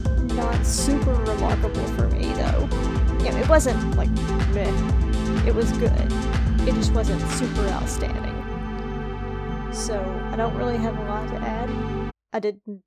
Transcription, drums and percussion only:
0.05 kick loud
0.05 closed hi-hat medium
0.05 maracas medium
0.17 closed hi-hat soft
0.17 high conga medium
0.17 maracas soft
0.29 open hi-hat loud
0.42 closed hi-hat soft
0.42 maracas medium
0.54 kick loud
0.54 clap loud
0.54 closed hi-hat medium
0.54 maracas medium
0.66 closed hi-hat soft
0.66 high conga medium
0.66 maracas soft
0.78 open hi-hat loud
0.78 low conga medium
0.90 closed hi-hat soft
0.90 maracas medium
1.02 kick loud
1.02 closed hi-hat medium
1.02 high conga medium
1.02 maracas medium
1.14 closed hi-hat soft
1.14 maracas soft
1.26 open hi-hat loud
1.38 closed hi-hat soft
1.38 high conga medium
1.38 maracas medium
1.50 kick loud
1.50 clap loud
1.50 closed hi-hat medium
1.50 maracas medium
1.62 closed hi-hat soft
1.62 maracas soft
1.75 open hi-hat loud
1.75 high conga medium
1.75 low conga medium
1.87 closed hi-hat soft
1.87 maracas medium
1.99 kick loud
1.99 closed hi-hat medium
1.99 maracas medium
2.11 closed hi-hat soft
2.11 high conga medium
2.11 maracas soft
2.23 open hi-hat loud
2.35 closed hi-hat soft
2.35 maracas medium
2.47 kick loud
2.47 clap loud
2.47 closed hi-hat medium
2.47 maracas medium
2.59 closed hi-hat soft
2.59 high conga medium
2.59 maracas soft
2.71 open hi-hat loud
2.71 low conga medium
2.83 closed hi-hat soft
2.83 maracas medium
2.96 kick loud
2.96 clap soft
2.96 closed hi-hat medium
2.96 high conga medium
2.96 maracas medium
3.08 closed hi-hat soft
3.08 maracas soft
3.20 open hi-hat loud
3.20 low conga medium
3.32 closed hi-hat soft
3.32 high conga medium
3.32 maracas medium
3.44 kick loud
3.44 clap loud
3.44 closed hi-hat medium
3.44 maracas medium
3.56 closed hi-hat soft
3.56 maracas soft
3.68 open hi-hat loud
3.68 high conga medium
3.80 closed hi-hat soft
3.80 low conga medium
3.80 maracas medium
3.92 kick loud
3.92 closed hi-hat medium
3.92 maracas medium
4.04 closed hi-hat soft
4.04 high conga medium
4.04 maracas soft
4.16 open hi-hat loud
4.28 closed hi-hat soft
4.28 maracas medium
4.41 kick loud
4.41 clap loud
4.41 closed hi-hat medium
4.41 maracas medium
4.53 closed hi-hat soft
4.53 high conga medium
4.53 maracas soft
4.65 open hi-hat loud
4.65 low conga medium
4.77 closed hi-hat soft
4.77 maracas medium
4.89 kick loud
4.89 closed hi-hat medium
4.89 high conga medium
4.89 maracas medium
5.01 closed hi-hat soft
5.01 maracas soft
5.13 open hi-hat loud
5.25 closed hi-hat soft
5.25 high conga medium
5.25 maracas medium
5.37 kick loud
5.37 clap loud
5.37 closed hi-hat medium
5.37 maracas medium
5.50 closed hi-hat soft
5.50 maracas soft
5.62 open hi-hat loud
5.62 high conga medium
5.62 low conga medium
5.74 closed hi-hat soft
5.74 maracas medium
5.86 kick loud
5.86 closed hi-hat medium
5.86 maracas medium
5.97 clap soft
5.97 closed hi-hat soft
5.97 high conga loud
5.97 maracas soft
6.10 open hi-hat loud
6.22 closed hi-hat soft
6.22 maracas medium
6.34 kick loud
6.34 clap loud
6.34 closed hi-hat medium
6.34 maracas medium
6.46 kick medium
6.46 closed hi-hat soft
6.46 high conga medium
6.46 maracas soft
6.59 open hi-hat loud
6.59 low conga medium
6.70 closed hi-hat soft
6.70 maracas medium
6.83 kick loud
6.83 clap soft
6.83 closed hi-hat medium
6.83 high conga medium
6.83 maracas medium
6.94 closed hi-hat soft
6.94 maracas soft
7.07 open hi-hat loud
7.07 low conga medium
7.19 closed hi-hat soft
7.19 high conga medium
7.19 maracas medium
7.31 clap loud
7.31 closed hi-hat medium
7.31 maracas medium
7.43 snare medium
7.43 closed hi-hat soft
7.43 maracas soft
7.55 open hi-hat loud
7.55 high conga medium
7.68 snare loud
7.68 closed hi-hat soft
7.68 low conga medium
7.68 maracas medium
7.91 high conga loud
8.40 high conga medium
8.53 low conga medium
8.77 high conga medium
9.13 high conga medium
9.49 high conga medium
9.49 low conga medium
9.86 high conga loud
10.34 high conga medium
10.46 low conga medium
10.70 high conga medium
10.95 low conga medium
11.07 high conga medium
11.42 high conga medium
11.55 low conga medium
11.79 high conga medium

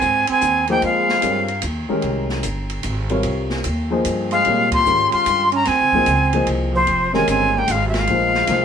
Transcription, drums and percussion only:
0.01 hi-hat pedal soft
0.27 ride medium
0.41 hi-hat pedal medium
0.67 ride soft
0.82 ride soft
1.09 snare soft
1.22 hi-hat pedal medium
1.22 ride medium
1.48 ride soft
1.62 hi-hat pedal medium
1.62 ride medium
2.02 ride soft
2.29 snare soft
2.43 hi-hat pedal medium
2.43 ride medium
2.70 ride soft
2.83 hi-hat pedal medium
2.83 ride medium
3.09 ride soft
3.23 ride medium
3.50 snare soft
3.64 hi-hat pedal soft
3.64 ride medium
4.05 hi-hat pedal medium
4.05 ride medium
4.31 ride soft
4.45 ride soft
4.72 kick medium
4.72 ride medium
4.86 hi-hat pedal medium
5.12 ride soft
5.26 hi-hat pedal medium
5.26 ride medium
5.52 ride soft
5.65 snare soft
5.65 ride medium
5.93 kick soft
6.06 hi-hat pedal soft
6.06 ride medium
6.33 ride soft
6.47 ride medium
6.87 ride medium
7.14 snare soft
7.28 hi-hat pedal soft
7.28 ride medium
7.68 hi-hat pedal medium
7.68 ride medium
7.94 snare medium
7.94 ride soft
8.07 ride soft
8.34 snare soft
8.47 snare soft
8.47 hi-hat pedal soft
8.47 ride medium

